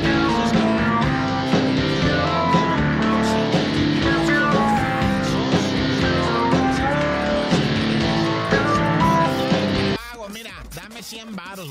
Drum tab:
CC |x---------------|----------------|----------------|----------------|
RD |--x-x-x-x-x-x-x-|x-x-x-x-x-x-x-x-|x-x-x-x-x-x-x-x-|x-x-x-x-x-x-x-x-|
SD |----o-------o--o|----o-------o---|----o-------o--o|----o-------o---|
BD |o-----o-o-----o-|o-----o-------o-|o-----o-o-----o-|o-----o-------o-|

CC |----------------|
RD |x-x-x-x-x-x-x-x-|
SD |----o-------o---|
BD |o-----o-o-----o-|